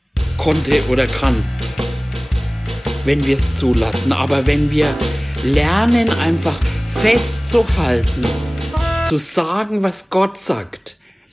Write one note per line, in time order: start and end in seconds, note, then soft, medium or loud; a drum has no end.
0.16 0.62 E1 medium
0.16 kick loud
0.16 snare soft
0.16 ride medium
0.51 snare soft
0.51 ride medium
0.70 1.16 G#1 medium
0.70 snare medium
0.70 ride medium
1.05 snare soft
1.05 ride medium
1.24 1.70 B1 medium
1.24 kick medium
1.24 snare soft
1.24 ride medium
1.59 snare soft
1.59 ride medium
1.77 2.23 B1 medium
1.77 snare loud
1.77 ride medium
2.12 snare soft
2.12 ride medium
2.31 2.77 A1 medium
2.31 kick loud
2.31 snare soft
2.31 ride medium
2.66 snare soft
2.66 ride medium
2.85 3.31 C#2 medium
2.85 snare medium
2.85 ride medium
3.20 snare soft
3.20 ride soft
3.39 3.85 E2 medium
3.39 kick loud
3.39 snare soft
3.39 ride medium
3.73 kick medium
3.73 snare soft
3.73 ride soft
3.92 4.38 F#2 medium
3.92 snare medium
3.92 ride medium
4.27 snare soft
4.27 ride medium
4.46 4.92 A1 medium
4.46 kick loud
4.46 snare soft
4.46 ride medium
4.81 4.99 B3 medium
4.81 4.99 C#4 medium
4.81 4.99 E4 medium
4.81 4.99 G4 medium
4.81 snare soft
4.81 ride medium
5.00 5.46 C#2 medium
5.00 snare medium
5.00 ride medium
5.34 snare soft
5.34 ride soft
5.54 5.99 E2 medium
5.54 kick medium
5.54 snare soft
5.54 ride medium
5.88 snare soft
5.88 ride medium
6.07 6.53 F#2 medium
6.07 6.89 B3 soft
6.07 6.89 C#4 soft
6.07 6.89 E4 soft
6.07 6.89 G4 soft
6.07 snare medium
6.07 ride medium
6.42 snare soft
6.42 ride medium
6.61 7.07 A1 medium
6.61 kick loud
6.61 snare soft
6.61 ride medium
6.95 7.13 B3 medium
6.95 7.13 C#4 medium
6.95 7.14 E4 medium
6.95 7.13 G4 medium
6.95 snare soft
6.95 ride medium
7.15 7.60 C#2 medium
7.15 snare loud
7.15 ride medium
7.49 snare soft
7.49 ride medium
7.69 8.14 E2 medium
7.69 kick loud
7.69 snare soft
7.69 ride medium
8.03 kick medium
8.03 snare soft
8.03 ride medium
8.22 8.68 D2 medium
8.22 8.77 B3 soft
8.22 8.77 C#4 soft
8.22 8.77 E4 soft
8.22 8.77 A4 medium
8.22 snare loud
8.22 ride medium
8.58 snare soft
8.58 ride medium
8.73 9.10 E1 medium
8.73 8.82 D#4 medium
8.73 kick loud
8.73 crash medium
8.79 9.10 E4 medium
8.79 snare soft